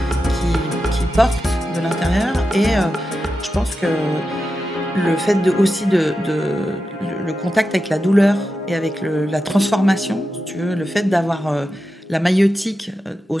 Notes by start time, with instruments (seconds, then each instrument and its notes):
Already playing: ambient pad C#3 G#4 C5 F5, grand piano F3 C4 C#4 G#4
0.11 sub bass C2, cross-stick, high bongo, shaker
0.24 sub bass A#1, grand piano F3 A#3 C#4 G#4, ambient pad A#4, kick, low bongo, low conga, shaker
0.41 shaker
0.54 cross-stick, high bongo, shaker
0.71 grand piano F3 A#3 C#4 G#4, low bongo, shaker
0.84 sub bass A#1, cross-stick, high bongo, shaker
1.00 shaker
1.14 sub bass A#1, low conga, shaker
1.32 shaker
1.44 grand piano F3 C4 D#4 G#4, ambient pad D#4 C5, kick, shaker
1.61 shaker
1.74 shaker
1.91 grand piano F3 C4 D#4 G#4, cross-stick, shaker
2.05 kick, shaker
2.20 shaker
2.34 grand piano F3 C4 D#4 G#4, kick, shaker
2.51 cross-stick, shaker
2.64 ambient pad C#3 G#4 A#4 D#5, grand piano D#3 A#3 C#4 G#4, kick, shaker
2.81 shaker
2.94 cross-stick, shaker
3.11 grand piano D#3 A#3 C#4 G#4, shaker
3.24 kick, cross-stick, shaker
3.40 shaker
3.54 kick, shaker
3.72 shaker
3.84 grand piano F3 C4 C#4 G#4, ambient pad C5 F5
4.31 grand piano F3 C4 C#4 G#4
4.74 grand piano F3 C4 C#4 G#4
5.04 grand piano F3 A#3 C#4 G#4, ambient pad C#4 A#4
5.51 grand piano F3 A#3 C#4 G#4
6.25 ambient pad D#4 G#4 C5
7.45 ambient pad C#4 A#4 D#5
8.65 ambient pad C4 D#4 F4 G#4 D#5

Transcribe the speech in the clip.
qui, qui porte de l'intérieur et euh, je pense que le fait de aussi de, de- le, contact avec la douleur et avec le- la transformation si tu veux le fait d'avoir euh, la maïotique au